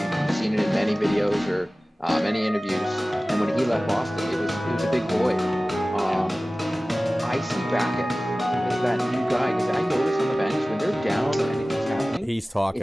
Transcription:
Already playing: F3 G#3 D4 F4 D5
0.11 D3, kick, cross-stick
0.29 D#3 F#3 A#3 D#4 A#4, kick, snare
0.57 D#3 F#3 A#3 D#4 C#5, kick, snare
0.70 D#3 F#3 A#3 D#4, kick, snare
0.89 D#5
1.04 D#3 F#3 A#3 D#4, kick, snare
1.31 D#3 F#3 A#3 D#4, kick, snare
2.09 D#3 F#3 A#3 D#4 C#5, kick, snare
2.25 D#5
2.31 F5
2.38 D#5
2.53 D#5
2.69 G#2 F#3 B3 D#4 F#4, kick, cross-stick, closed hi-hat
2.84 F#5
2.98 cross-stick, closed hi-hat
3.13 E5, kick
3.29 G#2 D#3 F#3 B3 D#4 D#5, kick, cross-stick, closed hi-hat
3.44 C#5
3.58 cross-stick, closed hi-hat
3.71 G#2 E3 B3 E4 B4, kick
3.89 G#2 E4 B4, kick, cross-stick, closed hi-hat
4.05 closed hi-hat
4.18 E3 B3 E4, cross-stick, closed hi-hat
4.32 B4, kick, closed hi-hat
4.49 G#2, kick, cross-stick, closed hi-hat
4.65 E3 B3 E4
4.79 C#5, closed hi-hat
4.93 kick, cross-stick, closed hi-hat
5.09 F#2 F#3 B3 D#4 F#4 A4 D#5, kick, cross-stick, closed hi-hat
5.25 closed hi-hat
5.39 B3 D#4 A4, cross-stick, closed hi-hat
5.53 kick
5.69 F#2 F#3 B3 D#4 G#4 A4, kick, cross-stick, closed hi-hat
5.98 F#4, cross-stick, closed hi-hat
6.11 F#2 E3 B3 D#4, kick
6.29 G#2 E4, kick, cross-stick, closed hi-hat
6.59 E3 B3 D#4, cross-stick, closed hi-hat
6.73 kick, closed hi-hat
6.90 G#2 A#2 C#5, kick, cross-stick, closed hi-hat
7.05 E3 D#4, closed hi-hat
7.19 D#5, closed hi-hat
7.33 kick, cross-stick
7.50 B2 F#3 A#3 D#4 G#4, kick, cross-stick, closed hi-hat
7.79 F#3 A#3 D#4, cross-stick, closed hi-hat
7.94 kick
8.10 F#2 B2 F#3 A#3 D#4, kick, cross-stick, closed hi-hat
8.39 F#5, cross-stick, closed hi-hat
8.52 B2 F#3 G#3 D#4, kick
8.70 B2 F#4 F#5, kick, cross-stick, closed hi-hat
8.86 closed hi-hat
8.99 F#3 G#3 D#4 D#5, cross-stick, closed hi-hat
9.14 E5, kick, closed hi-hat
9.30 A#2 D#5, kick, cross-stick, closed hi-hat
9.46 F#3 G#3 D#4
9.59 D#5, closed hi-hat
9.73 kick, cross-stick, closed hi-hat
9.90 D#3 A#3 C#4 G4, kick, cross-stick, closed hi-hat
10.06 closed hi-hat
10.19 A#3 C#4 G4, cross-stick, closed hi-hat
10.34 kick
10.50 A#2 D#3 A#3 C#4 D#4 G4, kick, cross-stick, closed hi-hat
10.79 cross-stick, closed hi-hat
10.92 D#3 A#3 C#4 G4, kick
11.10 A#2 D#3 G4, kick, cross-stick, closed hi-hat
11.39 A#3 C#4 G4, cross-stick, closed hi-hat
11.53 kick, closed hi-hat
11.70 A2 C#5, kick, cross-stick, closed hi-hat
11.85 A#3 C#4 G4, closed hi-hat
11.99 C#3 D#5, closed hi-hat
12.12 A#2, kick, cross-stick

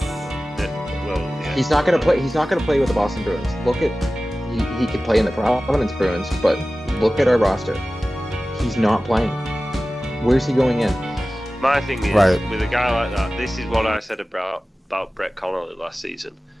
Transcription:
0.01 D2 D3 F#3 A3 D4 E4 F#4 A4 B4 D5 B5, kick, ride
0.09 F#4
0.30 D2 D3 A3 D4 F#4 A4, floor tom, ride
0.58 D2 D4 F#4 A4 D5, kick, snare, clap, ride
0.86 C#2 A3 D4 F#4 A4, floor tom, ride
1.16 D2 D4 F#4 A4 D5, kick, ride
1.43 D2 A3 D4 F#4 A4 E5, floor tom, ride
1.73 D2 D4 F#4 A4 B4, kick, snare, clap, ride
1.87 D3 A3 D4 F#4 A4
2.01 A#1 A#2 F3 A#3 C#4 F4 A#4 C#5 A#5, kick, ride
2.30 ride
2.58 A#1 A#2 A#3 C#4 F4 A#4, floor tom, ride
2.87 A#1 C#4 F4 A#4 D#5, kick, snare, clap, ride
3.15 A#1 A#3 C#4 F4 A#4, floor tom, ride
3.45 A#1 C#4 F4 A#4 D#5, kick, ride
3.72 A#1 A#3 C#4 F4 A#4 C#5, floor tom, ride
4.02 A#1 C#4 F4 A#4 C#5, kick, snare, clap, ride
4.16 A#2 A#3 C#4 F4 A#4
4.31 A#1, ride
4.58 D#2 D#3 F#3 D#4 F#4 A#4 C#5 D#5 C#6, kick, ride
4.87 D#2 D#3 D#4 F#4 A#4, floor tom, ride
5.16 D#2 D#4 F#4 A#4 D#5, kick, snare, clap, ride
5.44 C#2 D#3 D#4 F#4 A#4, floor tom, ride
5.74 D#2 D#4 F#4 A#4 D#5 D#6, kick, ride
6.02 D#2 D#3 D#4 F#4 A#4 D#5, floor tom, ride
6.31 D#2 D#4 F#4 A#4 D#5, kick, snare, clap, ride
6.45 D#3 D#4 F#4 A#4
6.60 D#2, ride
6.88 F#1 D#3 F#3 C#4 D#4 F#4 G#4 A#4 C#5 C#6, kick, ride
7.16 F#1 D#3 F#3 C#4 F#4 A#4, ride
7.46 F#1 D#4 F#4 A#4 C#5, kick, snare, clap, ride
7.73 F1 D#3 C#4 F#4 A#4, floor tom, ride
8.02 F#1 D#4 F#4 A#4 C#5, kick, ride
8.31 F#1 D#3 C#4 D#4 F#4 A#4 C#5, floor tom, ride
8.60 F#1 D#4 F#4 A#4 D#5, kick, snare, clap, ride
8.74 D#3 F#3 C#4 F#4 A#4
8.89 F#1, ride
9.16 D2 D3 A3 D4 F#4 A4 D5 D6, kick, ride
9.45 D2 D3 A3 D4 F#4 A4, floor tom, ride
9.74 D2 D4 F#4 A4 D5, kick, snare, clap, ride
10.02 C#2 A3 D4 F#4 A4 B4 B5, floor tom, ride
10.31 D2 D4 F#4 A4 D5, kick, ride
10.59 D2 A3 D4 F#4 A4 D5, floor tom, ride
10.88 D2 D4 F#4 A4 B4, kick, snare, clap, ride
11.02 D3 A3 D4 F#4 A4
11.16 A#1 A#2 F3 A#3 C#4 F4 A#4 C#5 A#5, kick, crash
11.46 ride
11.74 A#1 A#2 F3 C#4 F4 A#4, ride
12.03 A#1 C#4 F4 A#4 C#5, kick, snare, clap, ride
12.31 A#1 F3 C#4 F4 A#4, floor tom, ride
12.60 A#1 C#4 F4 A#4 D#5, kick, ride
12.88 A#1 F3 C#4 F4 A#4 C#5, floor tom, ride
13.17 A#1 C#4 F4 A#4 D#5, kick, snare, clap, ride
13.31 A#2 F3 C#4 F4 A#4
13.46 A#1, ride
13.74 D#2 D#3 F#3 A#3 D#4 F#4 A#4 D#5 A#5, kick, ride

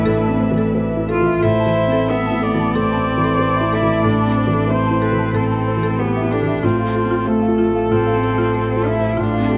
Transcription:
Already playing: A1 A2 E3 A3 C4 D4 E4 B4 E5
0.05 A2 A4
0.23 A5
0.29 C4
0.40 C5
0.51 E3
0.58 A4
0.74 B4 C5
0.91 E5
0.97 E4
1.08 F4 A4
1.22 E3
1.26 E5
1.43 A1 A2 A3 E4 A4 C5
1.60 A5
1.66 E3
1.77 C5
1.87 C4
1.92 A4
2.09 B3 B4 E5
2.26 A5
2.31 E4
2.42 A4 D5
2.55 E3
2.59 A5
2.74 A2 C4 A4
2.93 C4 A5
3.09 C5
3.18 E3
3.24 A4
3.39 B4 C5
3.56 E5
3.61 E4
3.72 E4 A4
3.83 E3
3.87 E5
4.04 A2 D4 A4
4.21 A5
4.26 C4
4.38 C5
4.47 E3
4.53 A4
4.67 C4 B4 C5 E5
4.85 A5
4.91 E4
5.02 A4 B4
5.12 E3
5.18 A5
5.33 A2 C4 A4
5.51 A5
5.56 C4
5.68 C5
5.77 E3
5.83 A4
5.99 B3 G4 B4 C5
6.17 E5
6.22 E4
6.31 D4 A4
6.43 E3
6.48 E5
6.62 A1 A2 F3 A3 C4 F4 A4
6.79 F5
6.84 A3
6.94 A4
7.04 C4
7.11 F4
7.26 A3 A4 C5
7.42 F5
7.48 F4
7.58 F4
7.69 A3
7.75 F5
7.91 A2 C4 F4
8.07 F5
8.12 C4
8.23 A4
8.35 A3 F4
8.54 A4
8.70 C5
8.76 F4
8.85 E4 F4
8.96 A3
9.01 C5
9.17 A2 D4 F4
9.33 F5
9.39 C4
9.49 G4 A4

